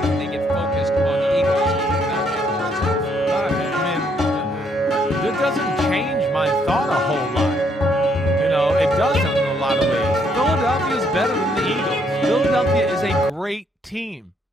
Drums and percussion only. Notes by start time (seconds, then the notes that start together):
0.03 tabla tin, tabla ge
0.50 tabla na, tabla ge
0.73 tabla ge
0.96 tabla tin, tabla ge
1.20 tabla na
1.31 tabla ke
1.42 tabla na, tabla ge
1.66 tabla ge
1.89 tabla tin, tabla ge
2.12 tabla na
2.35 tabla na
2.82 tabla tin, tabla ge
3.27 tabla te
3.51 tabla ke
3.74 tabla na
3.97 tabla te
4.19 tabla na, tabla ge
4.88 tabla te
5.10 tabla ke
5.33 tabla na
5.56 tabla te
5.79 tabla na, tabla ge
6.46 tabla te
6.68 tabla ke
6.91 tabla na
7.14 tabla te
7.36 tabla tin, tabla ge
7.81 tabla na, tabla ge
8.04 tabla te
8.15 tabla ge
8.26 tabla tin, tabla ge
8.70 tabla na, tabla ge
8.93 tabla ge
9.15 tabla tin, tabla ge
9.59 tabla te
9.70 tabla te
9.82 tabla ke
9.92 tabla te
10.03 tabla tin, tabla ge
10.26 tabla na
10.37 tabla ke
10.48 tabla na, tabla ge
10.70 tabla ge
10.92 tabla tin
11.36 tabla te
11.47 tabla te
11.57 tabla ke
11.68 tabla te
11.78 tabla tin
12.22 tabla te
12.33 tabla te
12.45 tabla ke
12.55 tabla te
12.66 tabla tin, tabla ge
13.10 tabla na, tabla ge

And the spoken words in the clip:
Can they get focused on the Eagles even without Jalen Hurts on the field? Uh, I mean, uh, that doesn't change my thought a whole lot. You know, it doesn't in a lot of ways. Philadelphia is better than the Eagles. Philadelphia is a great team.